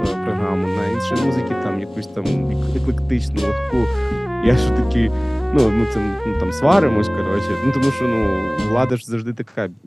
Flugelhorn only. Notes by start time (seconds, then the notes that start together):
Already playing: F4
0.11 F#4
0.39 G#4
0.64 A#4
0.95 C5
1.23 A#4
1.50 F#4
3.42 C#5
3.70 A#4
3.94 G#4
4.27 F4
4.53 F#4
4.83 A#3
5.09 D#4
5.40 F#4
5.66 G#4
5.94 G4
6.19 A#4
6.49 B4
6.76 C5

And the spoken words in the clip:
е, програму, на іншій музиці там якусь там еклектичну, легку. Я що такий. Ну, ми там, ну, там сваримось, коротше. Ну, тому що ну, влада ж завжди така